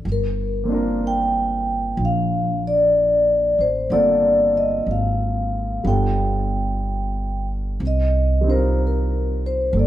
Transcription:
0.05 upright bass G1
0.12 vibraphone A#4
0.64 grand piano A#3 C4
0.69 grand piano D4 F4
0.74 grand piano A#4
1.07 vibraphone G5
1.97 upright bass A#1
2.05 vibraphone F5
2.67 vibraphone D5
3.59 upright bass A1, vibraphone C5
3.90 upright bass G1, grand piano D3 A#3 C4 F4 A4, vibraphone D5
4.57 vibraphone D#5
4.86 upright bass G#1
4.91 vibraphone F5
5.84 upright bass G1, grand piano G3 B3 D4 F4, vibraphone G5
5.88 grand piano A4
7.80 upright bass C2
7.87 vibraphone D#5
8.41 grand piano G3 C4
8.47 grand piano D#4 F4, vibraphone C5
8.51 grand piano A#4
8.87 vibraphone A#4
9.46 vibraphone C5
9.73 upright bass G1, grand piano A#3
9.77 grand piano A4, vibraphone D5

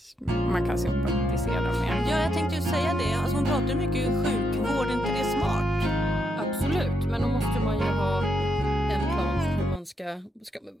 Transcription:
0.28 fretless electric bass A#1, nylon-string guitar A#2 F3 G#3 C#4 F4
0.87 fretless electric bass C2, nylon-string guitar G#3 C#4 F4
1.07 nylon-string guitar A#2 F3 G#3 C#4 F4
1.46 fretless electric bass A#1, nylon-string guitar F3 G#3 C#4 F4, harmonica A#4
1.85 nylon-string guitar F3 G#3 C#4 F4
1.90 harmonica C#4 F4 G#4
2.06 nylon-string guitar G#3 C#4 F4
2.25 fretless electric bass F2, nylon-string guitar F3 G#3 C#4 F4
2.30 harmonica G#4
2.65 nylon-string guitar A#2 F3 G#3 C#4 F4
2.70 harmonica F4
2.85 nylon-string guitar G#3 C#4 F4
3.05 fretless electric bass F#1
3.25 nylon-string guitar G#3 C#4 F4
3.45 fretless electric bass G#1, nylon-string guitar G#2 D#3 F3 G#3 C4 F4
4.04 nylon-string guitar F3 G#3 C4 F4
4.24 nylon-string guitar G#2 D#3 F3 G#3 C4 F4
4.63 nylon-string guitar F3 G#3 C4 F4, harmonica A#4
5.02 nylon-string guitar F3 G#3 C4 F4, harmonica G#4
5.22 nylon-string guitar F3 G#3 C4 F4
5.41 fretless electric bass G#1, nylon-string guitar F3 G#3 C4 F4
5.46 harmonica F4
5.81 nylon-string guitar G#2 D#3 F3 G#3 C4 F4
5.87 harmonica D#4
6.41 nylon-string guitar F3 G#3 C4 F4
6.61 fretless electric bass F#1, nylon-string guitar F#3 A#3 C#4 G#4
7.19 fretless electric bass G#1, nylon-string guitar A#3 C#4 G#4
7.40 nylon-string guitar F#3 A#3 C#4 G#4
7.60 nylon-string guitar A#3 C#4 G#4
7.78 fretless electric bass F#1, nylon-string guitar F#3 A#3 C#4 G#4, harmonica C#4 F4 A#4
8.19 nylon-string guitar F#3 A#3 C#4 G#4
8.24 harmonica G#4
8.40 nylon-string guitar A#3 C#4 G#4
8.58 fretless electric bass C#2, nylon-string guitar F#3 A#3 C#4 G#4
8.64 harmonica G#4
8.99 nylon-string guitar F#3 A#3 C#4 G#4
9.04 harmonica F4
9.19 nylon-string guitar A#3 C#4 G#4
9.37 fretless electric bass F#1
9.45 harmonica D#4
9.58 nylon-string guitar A#3 C#4 G#4

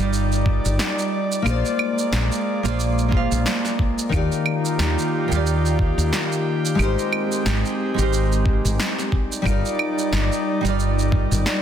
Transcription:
Already playing: nylon-string guitar G3 D#4, analog synth pad G3 D#4 D5
0.00 fretless electric bass G1, nylon-string guitar F4 A#4 D5
0.13 shaker
0.32 shaker
0.46 kick
0.65 fretless electric bass G1, shaker
0.79 snare, shaker
0.99 shaker
1.32 shaker
1.42 fretless electric bass A#1, analog synth pad G#3 A#3, nylon-string guitar A#3 F4 G#4, claves
1.46 nylon-string guitar C5 D5, shaker
1.65 shaker
1.79 claves
1.99 shaker
2.13 fretless electric bass A#1, snare, shaker
2.32 shaker
2.63 fretless electric bass A#1, nylon-string guitar A#3 F4 G#4 C5 D5, shaker
2.80 shaker
2.99 shaker
3.09 nylon-string guitar A#3 F4, kick
3.13 nylon-string guitar G#4 C5
3.17 nylon-string guitar F5
3.32 fretless electric bass A#1, shaker
3.46 snare, shaker
3.65 snare, shaker
3.79 kick
3.99 shaker
4.09 fretless electric bass D#2, nylon-string guitar D#3 D#4 F4, analog synth pad D#3 F4 G4, kick, claves, shaker
4.15 nylon-string guitar G4 D5
4.32 shaker
4.46 claves
4.65 shaker
4.79 fretless electric bass D#2, snare, shaker
4.99 shaker
5.28 fretless electric bass D#2, nylon-string guitar D#3 D#4 F4
5.32 nylon-string guitar G4 D5, shaker
5.47 shaker
5.66 shaker
5.79 kick
5.98 fretless electric bass D#2, shaker
6.13 snare, shaker
6.32 shaker
6.66 shaker
6.75 fretless electric bass G#1, nylon-string guitar G#3 D#4
6.79 analog synth pad G#3 C4, nylon-string guitar G4 A#4, claves, shaker
6.83 nylon-string guitar C5
6.99 shaker
7.13 claves
7.32 shaker
7.46 fretless electric bass G#1, snare, shaker
7.65 shaker
7.94 nylon-string guitar G#3 D#4 G4
7.98 fretless electric bass G#1, nylon-string guitar A#4 C5, shaker
8.13 shaker
8.32 shaker
8.46 kick
8.65 fretless electric bass G#1, shaker
8.80 snare, shaker
8.99 snare, shaker
9.12 analog synth pad G3 D#4 D5, kick
9.32 shaker
9.42 fretless electric bass G1, nylon-string guitar G3 D#4 F4, kick
9.46 nylon-string guitar A#4 D5, claves, shaker
9.65 shaker
9.79 claves
9.99 shaker
10.13 fretless electric bass G1, snare, shaker
10.32 shaker
10.61 fretless electric bass G1, nylon-string guitar G3 D#4
10.65 nylon-string guitar F4 A#4 D5, shaker
10.80 shaker
10.99 shaker
11.12 kick
11.31 fretless electric bass G1, shaker
11.46 snare, shaker

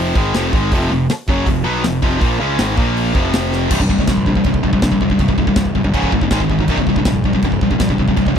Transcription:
Already playing: picked electric bass F1, distorted electric guitar F2 C3 F3
0.15 picked electric bass G#1, distorted electric guitar G#2 D#3 G#3, kick
0.34 picked electric bass F1, distorted electric guitar F2 C3 F3, snare, open hi-hat
0.53 picked electric bass G#1, distorted electric guitar G#2 D#3 G#3, kick
0.72 picked electric bass F1, distorted electric guitar F2 C3 F3, kick, open hi-hat
0.90 picked electric bass F1, distorted electric guitar F2 C3
1.10 muted picked electric bass stroke, muted distorted electric guitar stroke, snare, open hi-hat
1.28 picked electric bass F#1, distorted electric guitar F#2 C#3 F#3, kick
1.46 picked electric bass F1, distorted electric guitar F2 C3, kick, open hi-hat
1.64 picked electric bass B1, distorted electric guitar B2 F#3 B3
1.84 picked electric bass F1, distorted electric guitar F2 C3, snare, open hi-hat
2.02 picked electric bass F1, distorted electric guitar F2 C3 F3, kick
2.20 picked electric bass A#1, distorted electric guitar A#2 F3 A#3, kick, open hi-hat
2.39 picked electric bass C#2, distorted electric guitar C#3 G#3 C#4
2.59 picked electric bass G#1, distorted electric guitar G#2 D#3 G#3, snare, open hi-hat
2.76 picked electric bass A#1, distorted electric guitar A#2 F3 A#3, kick
2.97 open hi-hat
3.14 picked electric bass F1, distorted electric guitar F2 C3 F3, kick
3.33 snare, open hi-hat
3.53 snare
3.70 picked electric bass C1, distorted electric guitar C2 G2 C3, kick, crash
3.80 distorted electric guitar C2 G2, kick
3.89 picked electric bass C1, distorted electric guitar C2 G2, kick
3.98 distorted electric guitar C2 G2, kick
4.07 picked electric bass A#1, distorted electric guitar C2 G2, kick, snare, crash
4.17 kick
4.26 distorted electric guitar C2 G2, kick
4.35 distorted electric guitar C2 G2, kick
4.44 picked electric bass C1, distorted electric guitar C2 G2, kick, crash
4.54 kick
4.63 picked electric bass A#1, distorted electric guitar C2 G2, kick
4.73 distorted electric guitar C2 G2, kick
4.82 picked electric bass A#1, distorted electric guitar C2 G2, kick, snare, crash
4.92 distorted electric guitar C2 G2, kick
5.01 picked electric bass F1, distorted electric guitar C2 G2, kick
5.10 distorted electric guitar C2 G2, kick
5.19 picked electric bass C1, distorted electric guitar C2 G2, kick, crash
5.28 distorted electric guitar C2 G2, kick
5.38 distorted electric guitar C2 G2, kick
5.47 distorted electric guitar C2 G2, kick
5.56 picked electric bass C1, distorted electric guitar C2 G2, kick, snare, crash
5.66 kick
5.75 picked electric bass G1, distorted electric guitar C2 G2, kick
5.84 distorted electric guitar C2 G2, kick
5.93 picked electric bass C#1, distorted electric guitar C#2 G#2 C#3, kick, crash
6.03 kick
6.12 picked electric bass G1, distorted electric guitar C#2 G#2, kick
6.21 distorted electric guitar C#2 G#2, kick
6.31 picked electric bass G#1, distorted electric guitar G#2 D#3 G#3, kick, snare, crash
6.40 distorted electric guitar G#2 D#3, kick
6.50 picked electric bass G#1, distorted electric guitar G#2 D#3, kick
6.59 distorted electric guitar G#2 D#3, kick
6.68 picked electric bass C1, distorted electric guitar C2 G2 C3, kick, crash
6.77 distorted electric guitar C2 G2, kick
6.87 picked electric bass C1, distorted electric guitar C2 G2, kick
6.96 distorted electric guitar C2 G2, kick
7.05 picked electric bass A#1, distorted electric guitar C2 G2, kick, snare, crash
7.15 kick
7.24 distorted electric guitar C2 G2, kick
7.33 distorted electric guitar C2 G2, kick
7.42 picked electric bass C1, distorted electric guitar C2 G2, kick, crash
7.52 kick
7.61 picked electric bass A#1, distorted electric guitar C2 G2, kick
7.71 distorted electric guitar C2 G2, kick
7.80 picked electric bass A#1, distorted electric guitar C2 G2, kick, snare, crash
7.89 distorted electric guitar C2 G2, kick
7.98 picked electric bass F1, distorted electric guitar C2 G2, kick
8.08 distorted electric guitar C2 G2, kick
8.17 picked electric bass C1, distorted electric guitar C2 G2, kick, crash
8.26 distorted electric guitar C2 G2, kick

